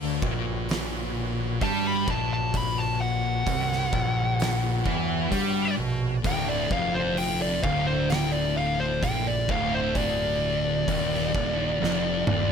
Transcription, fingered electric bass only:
0.00 0.18 D2 loud
0.22 1.57 A#1 loud
1.61 2.04 G2 medium
2.08 3.42 A#1 medium
3.47 3.90 C2 loud
3.93 4.81 A#1 loud
4.86 5.29 E2 medium
5.32 5.75 G2 medium
5.79 6.21 A#1 medium
6.25 6.67 D1 loud
6.70 7.59 F1 loud
7.64 8.98 D1 loud
9.03 9.45 A#1 loud
9.49 10.83 D1 medium
10.88 11.31 D#1 medium
11.35 11.77 D#1 loud
11.82 12.24 F1 loud
12.28 12.51 D#1 medium

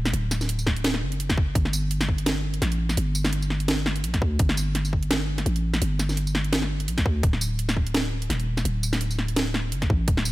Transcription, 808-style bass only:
0.00 0.12 D#1 medium
0.13 1.04 D1 loud
1.02 1.54 F#1 loud
1.55 2.61 G1 loud
2.62 2.96 A1 medium
2.97 4.05 G1 loud
4.04 4.20 A#1 loud
4.22 4.38 D2 medium
4.40 5.45 G1 loud
5.46 5.80 A1 medium
5.82 6.89 G1 loud
6.88 7.04 A#1 loud
7.06 7.22 D2 medium
7.23 8.29 D1 loud
8.30 8.64 D#1 medium
8.65 9.73 D1 loud
9.72 9.88 F#1 loud
9.90 10.06 A1 medium
10.08 10.32 D1 loud

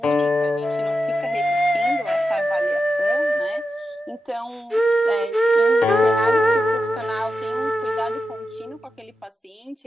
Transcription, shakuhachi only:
0.03 0.60 D5 medium
0.61 1.21 E5 medium
1.21 1.32 E5 medium
1.32 2.05 F5 medium
2.06 2.39 E5 medium
2.38 4.13 D5 medium
4.72 5.24 A#4 medium
5.32 5.83 A#4 medium
5.87 6.96 A4 medium
7.00 8.70 A4 medium

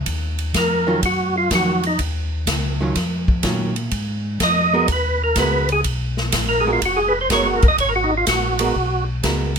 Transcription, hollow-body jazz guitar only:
0.87 1.01 D#3 medium
0.87 1.01 F#3 medium
0.87 1.01 C#4 medium
0.87 1.02 F4 medium
1.50 1.80 D#3 soft
1.50 1.81 F#3 medium
1.50 1.81 C#4 soft
1.50 1.81 F4 soft
2.81 2.95 D#3 medium
2.81 2.95 F#3 medium
2.81 2.95 C#4 medium
2.81 2.95 F4 medium
3.43 3.73 D#3 medium
3.43 3.73 F#3 medium
3.43 3.73 C#4 medium
3.43 3.74 F4 medium
4.73 4.87 G#3 medium
4.73 4.87 B3 medium
4.73 4.88 F#4 medium
4.73 4.88 A#4 medium
5.38 5.67 G#3 medium
5.38 5.67 B3 medium
5.38 5.67 F#4 medium
5.38 5.67 A#4 medium
6.66 6.80 G#3 medium
6.66 6.81 B3 medium
6.66 6.81 F#4 medium
6.66 6.81 A#4 medium
7.31 7.60 G#3 medium
7.31 7.60 B3 medium
7.31 7.60 F#4 medium
7.31 7.60 A#4 medium
8.60 8.73 G#3 medium
8.60 8.74 B3 medium
8.60 8.74 F#4 medium
8.60 8.74 A#4 medium
9.23 9.52 G#3 soft
9.23 9.53 B3 medium
9.23 9.53 F#4 medium
9.23 9.53 A#4 medium

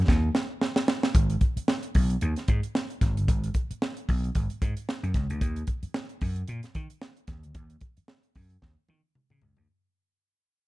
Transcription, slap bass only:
0.08 0.28 D#2 loud
1.15 1.35 G#1 loud
1.57 muted slap bass stroke soft
1.95 2.15 B1 medium
2.22 2.33 D#2 medium
2.49 2.60 G#2 medium
3.02 3.17 G#1 loud
3.17 3.26 G1 medium
3.29 3.49 G#1 loud
3.71 muted slap bass stroke soft
4.09 4.29 B1 medium
4.36 4.46 G#1 loud
4.62 4.73 G#2 medium
5.03 5.12 F#2 medium
5.15 5.26 C#2 loud
5.30 5.42 D2 medium
5.42 5.62 D#2 loud
5.83 muted slap bass stroke medium
6.22 6.42 F#2 loud
6.48 6.60 A#2 medium
6.76 6.87 D#3 loud
7.28 7.44 D#2 medium
7.44 7.53 D2 medium
7.55 7.75 D#2 loud
7.98 muted slap bass stroke soft
8.36 8.56 F#2 medium
8.63 8.74 D#2 loud
8.89 9.00 D#3 loud
9.31 9.40 C#3 medium
9.42 9.54 C#2 medium
9.58 9.66 D2 medium

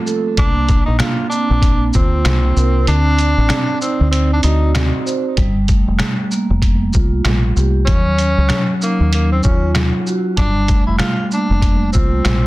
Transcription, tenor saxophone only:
0.39 0.85 D4 loud
0.86 0.98 D#4 medium
0.99 1.28 F4 medium
1.29 1.89 D4 medium
1.95 2.84 C4 medium
2.88 3.77 D4 loud
3.81 4.09 C4 medium
4.11 4.29 C4 medium
4.33 4.43 D4 medium
4.43 4.72 D#4 medium
7.85 8.76 C#4 loud
8.83 9.10 A#3 medium
9.13 9.30 A#3 medium
9.32 9.43 C4 medium
9.43 9.72 C#4 medium
10.37 10.85 D4 loud
10.86 10.97 E4 medium
10.98 11.27 F4 medium
11.33 11.91 D4 medium
11.92 12.46 C4 medium

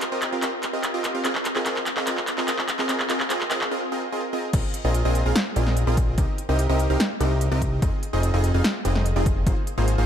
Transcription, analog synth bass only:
4.54 4.61 A#1 loud
4.85 5.03 A#1 loud
5.05 5.24 A#1 loud
5.26 5.33 A#1 loud
5.56 5.85 A#1 loud
5.87 6.16 A#1 loud
6.18 6.26 C2 loud
6.49 6.67 C2 loud
6.69 6.88 C2 loud
6.90 6.98 C2 medium
7.21 7.50 C2 loud
7.52 7.80 C2 medium
7.82 7.90 F1 loud
8.13 8.32 F1 loud
8.34 8.52 F1 loud
8.55 8.62 F1 loud
8.85 9.14 F1 loud
9.16 9.45 F1 loud
9.47 9.55 G#1 loud
9.78 9.96 G#1 loud
9.98 10.05 G#1 loud

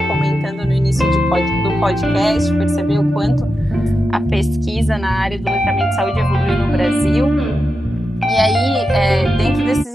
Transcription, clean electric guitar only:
0.00 0.30 A4 medium
1.00 1.32 C5 loud
1.35 1.67 A4 medium
1.70 2.01 G4 medium
2.03 3.35 D4 medium
5.47 5.79 G5 loud
5.81 6.00 F5 medium
6.00 6.17 D5 medium
6.17 6.34 C5 medium
6.35 6.48 G4 medium
6.49 6.69 F4 loud
6.69 6.83 D4 medium
6.84 7.50 D4 loud
8.23 8.54 G5 loud
8.55 8.75 F5 medium
8.75 8.89 D5 medium
8.90 9.08 C5 medium
9.10 9.24 G4 medium
9.25 9.43 F4 medium
9.45 9.58 D4 medium
9.60 9.85 D4 loud

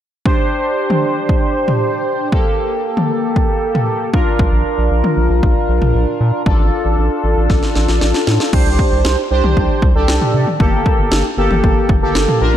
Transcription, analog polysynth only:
0.26 2.29 D4 medium
0.26 2.29 G4 medium
0.26 2.29 C5 medium
2.32 4.10 A#3 medium
2.32 4.10 G4 medium
2.32 4.10 A4 medium
4.13 6.42 D4 medium
4.13 6.42 F4 medium
4.13 6.42 A#4 medium
6.46 8.49 D4 medium
6.46 8.49 F4 medium
6.46 8.49 A4 medium
8.53 9.17 D4 medium
8.53 9.17 G4 medium
8.53 9.17 C5 medium
9.31 9.84 D4 medium
9.31 9.84 G4 medium
9.31 9.84 C5 medium
9.95 10.48 D4 medium
9.95 10.48 G4 medium
9.95 10.48 A4 medium
10.60 11.24 A#3 medium
10.60 11.24 G4 medium
10.60 11.24 A4 medium
11.38 11.91 A#3 medium
11.38 11.91 G4 medium
11.38 11.91 A4 medium
12.02 12.41 A#3 medium
12.02 12.41 G4 medium
12.02 12.41 A4 medium
12.41 12.56 D4 medium
12.41 12.56 F4 medium
12.41 12.56 A#4 loud

